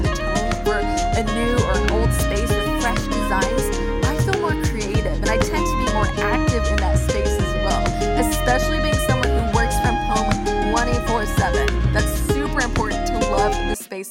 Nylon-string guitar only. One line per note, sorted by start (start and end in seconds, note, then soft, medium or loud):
0.05 0.14 F4 medium
0.35 0.51 D#5 loud
0.66 0.80 G#4 loud
0.82 0.96 D#4 medium
1.27 1.43 D#5 medium
1.58 1.73 C5 medium
1.74 1.87 G#4 loud
1.89 1.98 F4 medium
2.19 2.34 D#5 loud
2.50 2.64 G#4 loud
2.66 2.80 D#4 medium
3.11 3.26 D#5 medium
3.42 3.57 C5 loud
3.58 3.71 G#4 medium
3.72 3.81 F4 medium
4.03 4.18 D#5 loud
4.33 4.48 G#4 loud
4.50 4.63 D#4 medium
4.95 5.10 D#5 medium
5.25 5.41 C5 loud
5.42 5.55 G#4 loud
5.56 5.65 F4 medium
5.87 6.02 D#5 loud
6.17 6.32 G#4 loud
6.33 6.47 D#4 medium
6.78 6.94 D#5 medium
7.09 7.24 C5 loud
7.25 7.38 G#4 loud
7.40 7.49 F4 medium
7.70 7.85 D#5 loud
8.01 8.15 G#4 loud
8.17 8.31 D#4 medium
8.62 8.77 D#5 medium
8.93 9.08 D#5 medium
9.09 9.17 C5 loud
9.23 9.38 G#4 medium
9.54 9.69 C5 medium
9.85 9.94 F4 medium
10.15 10.30 D#5 loud
10.46 10.60 G#4 loud
10.62 10.76 D#4 medium
11.07 11.22 D#5 medium
11.37 11.53 C5 loud
11.53 11.67 G#4 loud
11.68 11.77 F4 medium
11.99 12.14 D#5 loud
12.29 12.44 G#4 loud
12.46 12.59 D#4 medium
12.91 13.06 D#5 medium
13.21 13.36 C5 loud
13.37 13.50 G#4 loud
13.52 13.61 F4 medium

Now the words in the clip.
the tone for a new or an old space with fresh designs, I feel more creative and I tend to be more active in that space as well, especially being someone who works from home 24 7. That's super important to love the space